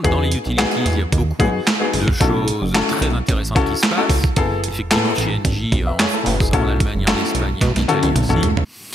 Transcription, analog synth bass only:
\new Staff \with { instrumentName = "Analog synth bass" } { \clef bass \time 4/4 \key e \major \tempo 4 = 111 e,8. b,,8 r16 e,8 dis,8 fis,8 r8 fis,,8 | b,,8. fis,,8 r16 b,,8 a,,8 cis,8 r8 cis,8 | fis,,8. e,,8 r16 a,,8 gis,,8 b,,8 r8 fis,,8 | b,,8. fis,,8 r16 b,,8 b,16 b,,16 r16 cis,16 b,,16 b,,16 r16 cis,16 | }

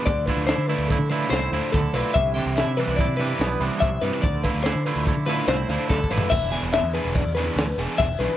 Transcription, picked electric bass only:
\new Staff \with { instrumentName = "Picked electric bass" } { \clef bass \time 5/4 \key d \dorian \tempo 4 = 144 d,8. d,8 d8 d,8 d8. c,8 d,16 r16 d,8 b,,16 r16 | c,8. c,8 c8 c,8 c8. b,,8 c,16 r16 c,8 g,16 r16 | d,8. d,8 d8 d,8 d8. c,8 d,16 r16 d,8 a,,16 r16 | e,,8. e,,8 e,8 e,,8 e,8. d,8 e,,16 r16 e,,8 b,,16 r16 | }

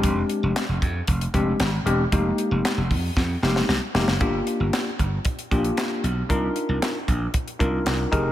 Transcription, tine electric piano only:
\new Staff \with { instrumentName = "Tine electric piano" } { \time 4/4 \key f \dorian \tempo 4 = 115 <aes c' d' g'>4 r4. <aes c' d' g'>8 r8 <aes c' d' g'>8 | <aes bes ees' g'>4. r4 <aes bes ees' g'>8 r8 <aes bes ees' g'>8 | <bes d' f' g'>4. r4 <bes d' f' g'>4 r8 | <d' ees' f' bes'>4. r4 <d' ees' f' bes'>4 <ees' g' aes' bes'>8 | }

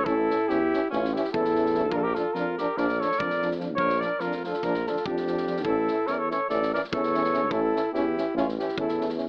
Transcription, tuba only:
\new Staff \with { instrumentName = "Tuba" } { \clef bass \time 9/8 \tempo 4. = 97 a,,4 e,4 a,,4 e,4. | bes,,4 f,4 bes,,4 f,4. | bes,,4 f,4 bes,,4 f,4. | a,,4 e,4 a,,4 e,4. |
a,,4 e,4 a,,4 e,4. | }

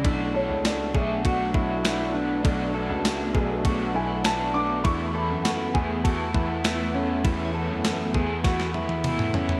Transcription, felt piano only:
\new Staff \with { instrumentName = "Felt piano" } { \time 4/4 \key b \dorian \tempo 4 = 100 d''8 cis''8 d''8 e''8 fis''4. r8 | r2 r8 gis''8 a''8 d'''8 | cis'''8 b''8 fis''8 gis''8 a''4. r8 | r1 | }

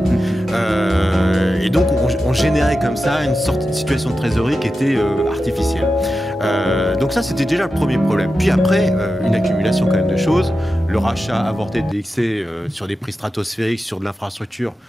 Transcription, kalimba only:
\new Staff \with { instrumentName = "Kalimba" } { \time 4/4 \key cis \minor \tempo 4 = 141 bis'4. r4. b'4 | cis''8 dis''4 e''8 eis''4 bis'8 cis''8~ | cis''8 r2. r8 | gis'8 b'4 cis''4. dis''8 cis''8~ |
cis''4. r4. ais'4 | cis''8 dis''4 e''8 dis''8 dis''8 cis''8 b'8~ | b'8 r2. r8 | }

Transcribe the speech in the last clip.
Mm, mm. Euh, et donc on, générait comme ça une, sorte, situation de trésorerie qui était euh, artificielle. Euh, donc ça c'était déjà le premier problème. Puis après une accumulation quand même de choses. Le rachat avorté de DXC sur des prix stratosphériques sur de l'infrastructure,